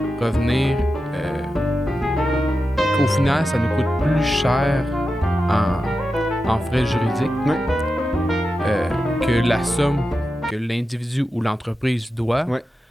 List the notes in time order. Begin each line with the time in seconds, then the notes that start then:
Already playing: G#1
0.03 G#3 G4 G#4
0.33 D#2 D#3 D#4 D#5
0.50 G3 G4 G#4
0.64 G#3 G4 G#4
0.79 D2
0.94 D3 D4 D5
1.24 F3 F4 A4
1.55 G1 D3 D4 D5
1.86 B1 F3 F4 G4
2.02 C2 G#4
2.16 D#3 D#4 A#4 D#5
2.33 D#3 D#4 D#5
2.48 G3 G4 A#4
2.77 G2 D#3 D#4 C5 D#5
2.93 G3 G4 A#4
3.09 G3 G4 A#4
3.23 F2
3.40 D#3 D#4 D#5
3.70 G#3 G#4 C5
3.86 F4
3.99 A#1 D3 D4 D#4 D5
4.16 G#4
4.30 G#1 F#3 F#4 G#4
4.45 A#1
4.61 D3 D4 D5
4.76 D3 D4 D5
4.93 F4
5.07 A3 A4 A5
5.21 F2 F3 F4 G4 F5
5.39 F4
5.53 D4 D5 D6
5.67 A1 F3 F4 F5
5.83 G3 G4 A#4 G5
6.00 C#5
6.13 E3 E4 B4 E5
6.30 A4
6.44 E2 G3 G4 G5
6.60 E3 E4 E5
6.74 A1 C#3 C#4 C#5
6.90 G#1 A4
7.05 G3 F#4 G4 G5
7.22 C3 C4 G4 C5
7.38 G#4
7.53 G3 G4 A#4 G5
7.67 D#2 D#3 D#4 B4 D#5
7.83 C5
7.98 C4 D#4 C5 C6
8.13 F2 D#3 D#4 G4 D#5
8.28 F3 F4 A#4 F5
8.44 A4
8.58 D#3 D#4 G4 D#5
8.75 F4
8.90 C2 F3 E4 F4 F5
9.05 D#3 D#4 D#5
9.20 C2 C3 C4 E4 C5
9.35 A#1 F4
9.51 F3 F4 G4 F5
9.67 A#2 A#3 A4
9.97 F3 F4 F5
10.11 D2 D3 D4 D5
10.43 A#3 A#4 A#5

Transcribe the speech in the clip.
revenir euh, au final, ça nous coûte plus cher en, en frais juridiques euh, que la somme que l'individu ou l'entreprise doit.